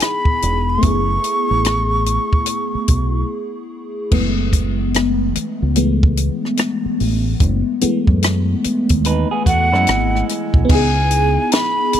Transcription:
Already playing: B3 D#4 E4 G#4
0.00 B5, cross-stick, closed hi-hat
0.25 kick
0.42 E1, closed hi-hat
0.70 C#6
0.78 A3 B3
0.83 F#1 E4, kick, closed hi-hat
0.88 G#4
1.24 closed hi-hat
1.51 A1
1.65 cross-stick, closed hi-hat
2.06 closed hi-hat
2.33 kick
2.46 closed hi-hat
2.75 muted fingered electric bass stroke
2.88 B1, kick, closed hi-hat
4.11 F#1 E3 G#3 A3 B3, kick, crash
4.53 kick, closed hi-hat
4.94 cross-stick, closed hi-hat
5.36 muted fingered electric bass stroke, closed hi-hat
5.62 C#2
5.76 E3 G#3 A3 B3, closed hi-hat
6.03 kick
6.17 closed hi-hat
6.45 cross-stick
6.57 cross-stick, closed hi-hat
6.86 muted fingered electric bass stroke
7.00 A1, open hi-hat
7.40 F#1, kick, closed hi-hat
7.81 E3 G#3 A3 B3, muted fingered electric bass stroke, closed hi-hat
8.07 F#2, kick
8.23 cross-stick, closed hi-hat
8.64 muted fingered electric bass stroke, closed hi-hat
8.89 D#2, kick, closed hi-hat
9.05 D#4 B4, closed hi-hat
9.31 B3 G#4
9.46 E2 A3 F#4 F#5, kick, closed hi-hat
9.72 F#2 G#3 E4, cross-stick
9.87 G#1, cross-stick, closed hi-hat
10.15 cross-stick
10.29 cross-stick, closed hi-hat
10.54 B1, kick
10.65 B3 D#4
10.69 C#2 E4 G#5, kick, crash
10.75 G#4
11.11 closed hi-hat
11.52 B5, snare, closed hi-hat
11.93 muted fingered electric bass stroke, closed hi-hat

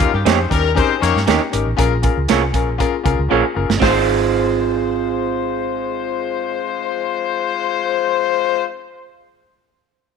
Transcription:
Already playing: C#3 A#3 F4
0.00 C#4 D#4 G4 A#4, kick, closed hi-hat
0.14 G2 D#3 C#4 G4
0.24 F2 A#3 C4 C#4 D#4 G4 G#4 C5 C#5, snare, closed hi-hat
0.49 D#2 G3 C#4 D#4 G4 A#4, kick, closed hi-hat
0.75 C4 C#4 D#4 G4 G#4 A#4 C5, kick, closed hi-hat
1.00 F2 A#3 C#4 D#4 G4 A#4 C#5, closed hi-hat
1.15 G2, snare
1.26 D#2 A#3 C#4 D#4 G4 A#4 C#5, snare, closed hi-hat
1.51 G#1 C#4 D#4 G4 A#4, closed hi-hat
1.67 A1
1.77 A#1 C#4 F4 G#4 A#4, kick, closed hi-hat
2.02 C#4 F4 G#4 A#4, kick, closed hi-hat
2.17 C#2
2.28 C2 A#3 C#4 F4 G#4 A#4 C#5, snare, closed hi-hat
2.53 A#1 C#4 F4 G#4 A#4, kick, closed hi-hat
2.78 C#4 F4 G#4 A#4, kick, closed hi-hat
3.03 C2 C#4 F4 G#4 A#4, kick, closed hi-hat
3.19 C#2
3.29 A#1 A#3 C#4 F4 G#4 A#4 C#5
3.54 F#1 C#4 F4 G#4 A#4
3.69 G1, snare
3.77 C4 D#4 F4
3.81 G#1 G#3 F4 G#4 C5, kick, snare, open hi-hat
3.85 C5

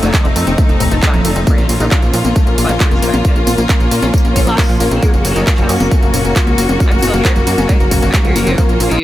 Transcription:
Already playing: A3 C4 D#4, downlifter
0.03 F1 A3, closed hi-hat, tambourine
0.14 A4, kick, clap, closed hi-hat, tambourine
0.25 F1 A3, closed hi-hat, tambourine
0.36 F2 A3, open hi-hat, ride, tambourine
0.47 F1 C4, closed hi-hat, tambourine, high conga
0.58 A3, kick, closed hi-hat, tambourine
0.69 F1 A4, closed hi-hat, tambourine
0.80 F1 A2, kick, open hi-hat, ride, tambourine
0.91 F1 A3, closed hi-hat, tambourine
1.03 A3, kick, clap, closed hi-hat, tambourine
1.14 D#1 F3, closed hi-hat, tambourine
1.25 F1 A3, open hi-hat, ride, tambourine
1.36 F1 C4, closed hi-hat, tambourine
1.47 A#3 C#4 F4, kick, closed hi-hat, tambourine
1.58 A#1 A#4, closed hi-hat, tambourine
1.69 A#1 A#2, open hi-hat, ride, tambourine
1.80 A#1 D#4, closed hi-hat, tambourine
1.91 F4, kick, clap, closed hi-hat, tambourine
2.02 A#1 F3, closed hi-hat, tambourine
2.14 A#2 F3, open hi-hat, ride, tambourine
2.25 A#1 A#3, closed hi-hat, tambourine, high conga
2.36 A3, kick, closed hi-hat, tambourine
2.47 A#1 A#3, closed hi-hat, tambourine
2.58 A#1 A#2, open hi-hat, ride, tambourine
2.69 A#1 A#3, closed hi-hat, tambourine
2.80 F4, kick, clap, closed hi-hat, tambourine
2.91 F1 A#3, closed hi-hat, tambourine
3.02 A#1 A#3, open hi-hat, ride, tambourine
3.14 A#1 A#3, closed hi-hat, tambourine, high conga
3.25 A#3, kick, closed hi-hat, tambourine
3.36 A#1 A#4, closed hi-hat, tambourine
3.47 A#1 A#2, open hi-hat, ride, tambourine, high conga
3.58 A#1 A#3, closed hi-hat, tambourine
3.69 A#4, kick, clap, closed hi-hat, tambourine
3.80 A#1 A#3, closed hi-hat, tambourine
3.91 A#2 A#3, open hi-hat, ride, tambourine
4.03 A#1 C#4, closed hi-hat, tambourine, high conga
4.14 A#3, kick, closed hi-hat, tambourine
4.25 A#1 A#4, closed hi-hat, tambourine
4.36 A#1 A#2, kick, open hi-hat, ride, tambourine
4.47 A#1 A#3, closed hi-hat, tambourine
4.58 A#3, kick, clap, closed hi-hat, tambourine
4.69 A#2 F3, closed hi-hat, tambourine
4.80 A#1 A#3, open hi-hat, ride, tambourine
4.91 A#1 C4, closed hi-hat, tambourine
5.03 A#3 F#4, kick, closed hi-hat, tambourine
5.14 F#1 A#4, closed hi-hat, tambourine
5.25 F#1 A#2, open hi-hat, ride, tambourine
5.36 F#1 D#4, closed hi-hat, tambourine
5.47 F4, kick, clap, closed hi-hat, tambourine
5.58 F#1 F3, closed hi-hat, tambourine
5.69 F#2 F3, open hi-hat, ride, tambourine
5.80 F#1 A#3, closed hi-hat, tambourine, high conga
5.91 A3, kick, closed hi-hat, tambourine
6.03 F#1 A#3, closed hi-hat, tambourine
6.14 F#1 A#2, open hi-hat, ride, tambourine
6.25 F#1 A#3, closed hi-hat, tambourine
6.36 F4, kick, clap, closed hi-hat, tambourine
6.47 C#2 A#3, closed hi-hat, tambourine
6.58 F#1 A#3, open hi-hat, ride, tambourine
6.69 F#1 A#3, closed hi-hat, tambourine, high conga
6.80 A#3, kick, closed hi-hat, tambourine
6.91 F#1 A#4, closed hi-hat, tambourine
7.02 F#1 A#2, open hi-hat, ride, tambourine, high conga
7.14 F#1 A#3, closed hi-hat, tambourine
7.25 A#4, kick, clap, closed hi-hat, tambourine
7.36 F#1 A#3, closed hi-hat, tambourine
7.47 F#2 A#3, open hi-hat, ride, tambourine
7.58 F#1 C#4, closed hi-hat, tambourine, high conga
7.69 A#3, kick, closed hi-hat, tambourine
7.80 F#1 A#4, closed hi-hat, tambourine
7.91 F#1 A#2, kick, open hi-hat, ride, tambourine
8.02 F#1 A#3, closed hi-hat, tambourine
8.14 A#3, kick, clap, closed hi-hat, tambourine
8.25 C#2 F3, closed hi-hat, tambourine
8.36 F#1 A#3, open hi-hat, ride, tambourine
8.47 F#1 C4, closed hi-hat, tambourine
8.58 A#3 F4, kick, closed hi-hat, tambourine
8.69 A#1 A#4, closed hi-hat, tambourine
8.80 A#1 A#2, open hi-hat, ride, tambourine
8.91 A#1 D#4, closed hi-hat, tambourine

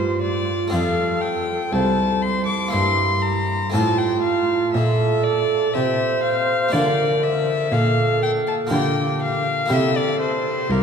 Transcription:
Already playing: G2 D4 F4 C5
0.22 D5
0.68 A3 C4 F4
0.72 F2 A4 F5
1.22 G5
1.72 C2 C5 A5
2.22 C6
2.46 D6
2.68 A#3 E4
2.73 G2 E4 C6
3.22 A#5
3.70 A3 C4 F4 A5
3.74 A2 F4
3.98 G5
4.22 F5
4.73 A#2 A4 E5
5.24 D5
5.73 C3 C5 E5
6.23 F5
6.69 A#3 D4 F4
6.73 D3 A#4 D5
7.23 E5
7.72 A#2 A4 F5
8.23 G5
8.47 A5
8.67 A#3 F4 G4
8.71 D3 G4 G5
9.22 F5
9.66 A#3 E4 G4
9.70 C3 A4 E5
9.97 D5
10.21 C5
10.70 C2 G4 A#4

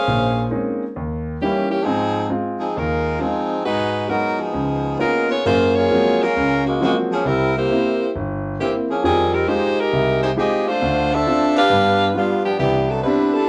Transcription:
Already playing: C#4 G#4 C5 F5
0.07 A#1 A#2
0.51 G#3 A#3 C4 C#4 D#4
0.96 D#2
1.42 E3 G3 A#3 C#4 D#4 E4 G4
1.70 E3 A#3 C#4 G4
1.82 G#2 F3 C4 D#4 G#4
1.86 C4
2.29 G#3 C4 F4
2.59 F3 C4 D#4 G#4
2.76 D#2 G#3 D#4 F4 A#4
3.20 F3 G#3 C4 D#4 F4 G#4
3.65 G#2 G#3 D#4 F#4 B4
4.09 F#3 G#3 B3 D#4 F#4 A#4
4.39 F3 B3 D#4 G#4
4.54 C#2
4.99 G#3 A#3 B3 C#4 D#4 F4 A#4
5.29 B3 F4 G#4 C#5
5.45 F#2 A#3 F4 G#4 C5
5.75 A#3 F4 G#4 C#5
5.91 F3 F#3 G#3 A#3 C4
6.22 G#3 C#4 F4 A#4
6.37 C#2
6.66 C#3 G#3 A#3 F#4
6.81 C#3 F3 F#3 G#3 A#3 C4 F#4
7.12 F3 A#3 C#4 G#4
7.25 C2 G3 C4 E4 A#4
7.56 A#3 E4 G4 C5
7.71 A#3 C4 E4
8.16 G1
8.60 E3 A#3 C4 E4 G4
8.90 F3 A#3 C#4 G#4
9.04 F2 D#3 F3 G3 C4 G#4
9.33 G3 C4 D#4 A#4
9.48 G#3 D#4 F4 G4 C5
9.79 G#3 D#4 G4 A#4
9.92 C2
10.23 G#3 D#4 G4 C5
10.36 G#3 C4 D#4 F4 G4 G#4 D#5
10.67 A3 D4 F4 C5
10.81 D2 D3
11.12 D4 A4 C5 E5
11.26 C4 D4 F4
11.56 D4 G4 B4 F5
11.69 G2 B3
12.15 G3 B3 D4 F4
12.44 F3 B3 D4 G4
12.59 C2 E3 B3 D4 G4
12.89 F#3 B3 D4 A4
13.03 G3 B3 C4 D4 E4 B4
13.33 G3 D4 E4 A4

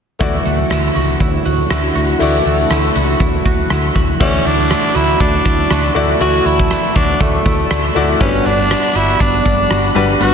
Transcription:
0.19 D2 D3 E3 A3 E4 F#4 D5, kick, closed hi-hat
0.45 D2 A3, closed hi-hat
0.70 D2 E4, cross-stick, closed hi-hat
0.96 C#2 F#4, closed hi-hat
1.20 D2 E4, kick, closed hi-hat
1.45 D2 F#4, closed hi-hat
1.70 D2 E4, cross-stick, closed hi-hat
1.95 D2 F#4, closed hi-hat
2.19 D2 E3 A3 E4 F#4 D5, closed hi-hat
2.45 D2 A3, closed hi-hat
2.70 D2 E4, cross-stick, closed hi-hat
2.95 C#2 F#4, closed hi-hat
3.20 D2 E4, kick, closed hi-hat
3.45 D2 F#4, kick, closed hi-hat
3.70 D2 E4, cross-stick, closed hi-hat
3.95 D2 F#4, kick, closed hi-hat
4.20 D2 E3 A3 C#4 E4 F#4 D5 E5 A5, kick, crash
4.34 closed hi-hat
4.45 D2 D4 E4, closed hi-hat
4.70 A3, cross-stick, closed hi-hat
4.95 D2 E4 F#4, closed hi-hat
5.20 D2 A3 D4, kick, closed hi-hat
5.45 D2 E4, kick, closed hi-hat
5.70 D2 F#4, cross-stick, closed hi-hat
5.95 D2 A3 E4 F#4 D5, closed hi-hat
6.20 D2 E3 A3 E4 F#4 D5, closed hi-hat
6.45 D2 E4, closed hi-hat
6.60 kick
6.70 A3, cross-stick, closed hi-hat
6.96 D2 D4 F#4, kick, closed hi-hat
7.20 D2 A3, kick, closed hi-hat
7.46 D2 E4, kick, closed hi-hat
7.71 D2 E4, cross-stick, closed hi-hat
7.84 F#4
7.95 D2 A3 E4 F#4 D5, closed hi-hat
8.20 G1 G3 B3 C#4 D4 F#4 B4 F#5 B5, kick, closed hi-hat
8.35 closed hi-hat
8.46 G1 D4, closed hi-hat
8.70 B3, cross-stick, closed hi-hat
8.95 G1 E4 F#4, closed hi-hat
9.20 G1 B3 D4, kick, closed hi-hat
9.46 G1 D4, kick, closed hi-hat
9.70 G1 F#4, cross-stick, closed hi-hat
9.84 closed hi-hat
9.95 G1 G3 D4 F#4 B4, closed hi-hat
10.20 G1 G3 B3 D4 F#4 B4, closed hi-hat

